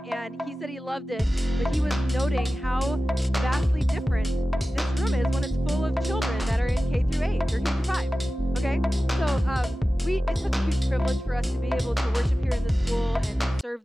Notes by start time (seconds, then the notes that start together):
Already playing: C4 F4 C5
0.12 low woodblock
0.40 low woodblock
1.19 F1, kick, crash
1.38 closed hi-hat
1.65 low woodblock
1.73 C2, kick, closed hi-hat, tambourine
1.91 clap
2.09 closed hi-hat
2.19 closed hi-hat, tambourine
2.38 low woodblock
2.45 closed hi-hat, tambourine
2.63 F1
2.81 C2, closed hi-hat
3.09 low woodblock
3.17 C2, closed hi-hat, tambourine
3.20 closed hi-hat
3.22 closed hi-hat
3.25 closed hi-hat
3.35 clap
3.53 clap, closed hi-hat
3.63 kick, closed hi-hat
3.81 kick, tambourine
3.89 closed hi-hat, low woodblock
4.07 F1, kick
4.25 closed hi-hat
4.53 low woodblock
4.61 C2, kick, closed hi-hat, tambourine
4.79 clap
4.97 closed hi-hat
5.07 closed hi-hat, tambourine
5.25 low woodblock
5.33 closed hi-hat
5.43 tambourine
5.51 F1
5.69 C2, closed hi-hat
5.97 low woodblock
6.05 C2, closed hi-hat, tambourine
6.22 clap
6.41 F1, clap, closed hi-hat
6.47 closed hi-hat
6.51 kick, closed hi-hat
6.53 closed hi-hat
6.68 kick, tambourine
6.77 closed hi-hat, low woodblock
6.94 F1, kick
7.12 closed hi-hat
7.41 low woodblock
7.48 C2, kick, closed hi-hat, tambourine
7.66 clap
7.84 closed hi-hat
7.94 closed hi-hat, tambourine
8.12 low woodblock
8.20 closed hi-hat, tambourine
8.38 F1
8.56 C2, closed hi-hat
8.84 low woodblock
8.92 C2, closed hi-hat, tambourine
9.10 clap
9.28 clap, closed hi-hat
9.38 kick, closed hi-hat
9.56 kick, tambourine
9.64 closed hi-hat, low woodblock
9.82 F1, kick
10.00 closed hi-hat
10.28 low woodblock
10.36 C2, kick, tambourine
10.54 clap
10.72 closed hi-hat
10.82 closed hi-hat, tambourine
11.00 low woodblock
11.02 low woodblock
11.05 closed hi-hat, tambourine, low woodblock
11.26 F1
11.43 C2, closed hi-hat
11.72 low woodblock
11.79 C2, kick, closed hi-hat, tambourine
11.97 clap
12.15 clap, closed hi-hat
12.25 kick, closed hi-hat
12.43 kick
12.51 D#1, closed hi-hat, low woodblock
12.69 F1, kick, crash
12.87 closed hi-hat
13.15 low woodblock
13.23 C2, kick, closed hi-hat, tambourine
13.41 clap